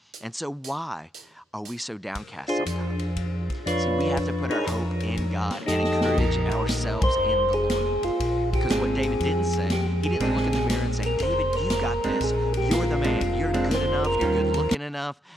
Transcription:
0.14 closed hi-hat
0.64 closed hi-hat
1.14 closed hi-hat
1.65 closed hi-hat
2.15 kick, ride
2.48 D4 F4 G#4 C5, ride
2.66 F2, hi-hat pedal, ride
2.99 ride
3.16 kick, ride
3.50 kick, ride
3.66 F2 D4 F4 B4 C#5, cross-stick, hi-hat pedal, ride
4.00 ride
4.17 kick, ride
4.50 D#4 G#4 A#4 C#5, ride
4.67 F2, hi-hat pedal, ride
5.00 ride
5.17 kick, ride
5.51 snare, ride
5.66 F2 D#4 G4 A4 D#5, snare, hi-hat pedal
5.84 snare
6.01 A4, snare
6.18 A#1 A#4, kick, crash
6.51 ride
6.69 snare, hi-hat pedal, ride
7.02 A#1 C5, kick, ride
7.18 F1
7.53 G#4, ride
7.70 snare, hi-hat pedal, ride
8.02 F1 F4, ride
8.20 A#1, kick, ride
8.53 G4, kick, ride
8.70 G#1 G#3 C4 D4 G#4, snare, hi-hat pedal, ride
9.03 ride
9.20 F2, kick, ride
9.53 ride
9.70 G4, snare, hi-hat pedal, ride
10.03 G#4, ride
10.20 A#1 G#3 C4 D4, kick, ride
10.37 snare
10.53 snare, ride
10.70 snare, hi-hat pedal, ride
11.03 A#4, ride
11.20 F1 C5, kick, ride
11.53 A#4, ride
11.70 snare, hi-hat pedal, ride
12.04 F1 G#3 C4 D4, ride
12.21 A#1 G#4, kick, ride
12.54 G4, ride
12.71 F4, snare, hi-hat pedal, ride
13.04 G#3 C4 D4, ride
13.21 F1, kick, ride
13.54 G#3 C4 D4, ride
13.71 C5, snare, hi-hat pedal, ride
14.04 A#4, ride
14.21 D#2 D#3 G3 C#4 F4, kick, ride
14.54 ride
14.71 D2, snare, hi-hat pedal, ride

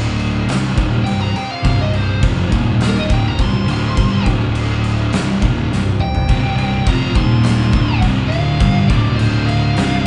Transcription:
Already playing: D1 D2 A2 D3 A3 E4
0.19 crash
0.46 C1 C2 G2 C3 G3 C4, snare, crash
0.76 D#1 D#2 A#2 D#3, kick, crash
1.04 C1 C2 G2 G5, crash
1.21 A#5
1.36 G5, crash
1.51 F5
1.63 C1 C2 G2 C3 F5, kick, crash
1.81 D#5
1.93 C5, crash
2.21 F1 F2 C3 F3, kick, crash
2.51 D#1 D#2 A#2 D#3, kick, crash
2.81 A#4, snare, crash
2.99 D#5
3.08 D1 D2 A2 C3 D3 G3 C4 G5, kick, crash
3.28 A#5
3.38 C1 C2 G2 C3 C6, kick, crash
3.67 D1 D2 A2 D3, crash
3.71 C6
3.97 G1 G2 D3 G3, kick, crash
4.26 D1 D2 A2 D3 A3 E4, kick, crash
4.55 crash
4.84 crash
5.11 C1 C2 G2 C3 G3 C4, snare, crash
5.41 D#1 D#2 A#2 D#3, kick, crash
5.72 C1 C2 G2, snare
6.00 G5, mid tom
6.15 floor tom
6.29 C1 C2 G2 C3, kick, crash
6.58 crash
6.86 F1 F2 C3 F3 A#5, kick, crash
7.15 D#1 D#2 A#2 D#3 C6, kick, crash
7.43 C6, snare, crash
7.72 D1 D2 A2 C3 D3 G3 C4, kick, crash
8.02 C1 C2 G2 C3, kick, crash
8.28 D1 D2 A2 D3 F5, crash
8.60 G1 G2 D3 G3, kick, crash
8.88 D1 D2 A2 D3 A3 E4 D5, kick, crash
9.16 C5, crash
9.46 F5, crash
9.76 C1 C2 G2 C3 G3 C4, snare, crash

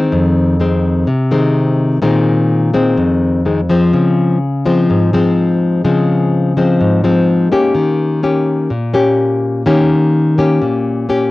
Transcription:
Already playing: D#3 G#3 C4
0.12 F2
0.60 D#3 G#3 C4
1.07 C3
1.31 D#3 G#3 C4
2.02 A#2 D#3 G#3 C4
2.74 D#3 G#3 C4
2.98 F2
3.45 D#3 G#3 C4
3.70 F3 G#3 C4
3.93 C#3
4.66 F3 G#3 C4
4.90 G#2
5.13 F3 G#3 C4
5.84 C#3 F3 G#3 C4
6.57 F3 G#3 C4
6.81 G#2
7.04 F3 G#3 C4
7.52 A#3 C#4 G4
7.74 D#3
8.23 A#3 C#4 G4
8.70 A#2
8.94 A#3 C#4 G4
9.66 D#3 A#3 C#4 G4
10.38 A#3 C#4 G4
10.62 A#2
11.09 A#3 C#4 G4

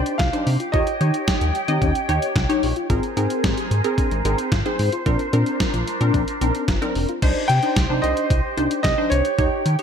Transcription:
Already playing: D4 D#4 G4 C5 D5 G5
0.06 closed hi-hat
0.18 C2 F4 F5, kick, snare, closed hi-hat
0.33 D4 D#4 C5, closed hi-hat
0.47 C3, open hi-hat
0.60 F4, closed hi-hat
0.72 D#2 D#4 F4 G4 C#5 D#5 G5, kick, closed hi-hat
0.87 closed hi-hat
1.01 D#3 D#4 G4 C#5, closed hi-hat
1.14 closed hi-hat
1.28 G4, kick, snare, closed hi-hat
1.41 D#2 G4, closed hi-hat
1.55 closed hi-hat
1.68 D#3 C4 D#4 G4 D#5, closed hi-hat
1.82 D#2 C#4, kick, closed hi-hat
1.95 closed hi-hat
2.09 D#2 D#4 G4 C#5, closed hi-hat
2.22 closed hi-hat
2.36 C2 F4, kick, snare, closed hi-hat
2.49 D#4 G4 C#5, closed hi-hat
2.63 A#1, open hi-hat
2.76 F4, closed hi-hat
2.90 G#1 C4 F4 G#4 A#4 C5, kick, closed hi-hat
3.03 closed hi-hat
3.17 G#2 C4 D#4 G#4 A#4, closed hi-hat
3.30 closed hi-hat
3.44 G#1 G4, kick, snare, closed hi-hat
3.57 G4, closed hi-hat
3.71 G#2, closed hi-hat
3.84 C4 G#4 A#4, closed hi-hat
3.98 D4, kick, closed hi-hat
4.11 G#1, closed hi-hat
4.25 G#1 C4 D#4 G#4 A#4, closed hi-hat
4.38 closed hi-hat
4.52 G#1 F4, kick, snare, closed hi-hat
4.66 C4 D#4 G#4 C5, closed hi-hat
4.79 G#2, open hi-hat
4.92 F4, closed hi-hat
5.06 A#1 C4 D4 F4 A#4, kick, closed hi-hat
5.19 closed hi-hat
5.33 A#2 C4 D4 A#4, closed hi-hat
5.46 closed hi-hat
5.60 F4, kick, snare, closed hi-hat
5.74 A#1 F4, closed hi-hat
5.88 closed hi-hat
6.01 A#2 C4 D4 A#4, closed hi-hat
6.14 A#1 D4, kick, closed hi-hat
6.28 closed hi-hat
6.41 A#1 C4 D4 D#4 A#4, closed hi-hat
6.55 closed hi-hat
6.68 G1 F4, kick, snare, closed hi-hat
6.82 C4 D4 D#4 A#4, closed hi-hat
6.95 F1, open hi-hat
7.09 F4, closed hi-hat
7.22 C2 D4 D#4 G4 C5, kick, closed hi-hat, crash
7.48 C3 G5, closed hi-hat
7.63 D4 D#4 C5, closed hi-hat
7.76 C2, kick, snare, closed hi-hat
7.90 C3 D4 D#4 C5
8.02 C2 D#5, closed hi-hat
8.17 closed hi-hat
8.30 C2, kick, closed hi-hat
8.57 C2 D4 D#4 C5, closed hi-hat
8.71 closed hi-hat
8.83 C2 D#5, kick, snare, closed hi-hat
8.98 D4 D#4 C5
9.10 C2 C#5, closed hi-hat
9.25 closed hi-hat
9.38 D#2 D#4 G4 C#5 G5, kick, closed hi-hat
9.66 D#3, closed hi-hat
9.79 D#4 G4 C#5, closed hi-hat

